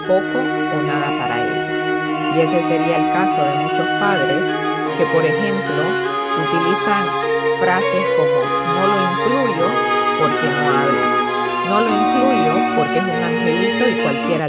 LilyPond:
<<
  \new Staff \with { instrumentName = "Violin" } { \time 12/8 \key ees \minor \tempo 4. = 50 ges'''4 f'''8 ges'''4 f'''8 ees'''4 f'''8 ges'''4 aes'''8 | bes'''4 ges'''8 aes'''4. bes'''8. des''''16 ces''''8 aes'''4 bes'''8 | aes'''4 ges'''8 aes'''4 f'''8 ees'''4 ges'''8 bes'''4 f'''16 d'''16 | }
  \new Staff \with { instrumentName = "Viola" } { \time 12/8 \key ees \minor ges'4 f'8 ges'4 f'8 ees'4 f'8 ges'4 aes'8 | bes'4 ges'8 aes'4. bes'8. des''16 ces''8 aes'4 bes'8 | aes'4 ges'8 aes'4 f'8 ees'4 ges'8 bes'4 f'16 d'16 | }
  \new Staff \with { instrumentName = "Violin" } { \time 12/8 \key ees \minor r8 ges'4. ges'4. ges'4. ges'4 | f'8 f'4. f'4. f'4. f'4 | ees'4. ees'8. f'8. ges'4. aes'4. | }
  \new Staff \with { instrumentName = "Cello" } { \clef bass \time 12/8 \key ees \minor ees4. ees4. ees4. ees4. | des4. des4. des4. des4. | ces2. bes,4. bes,4. | }
>>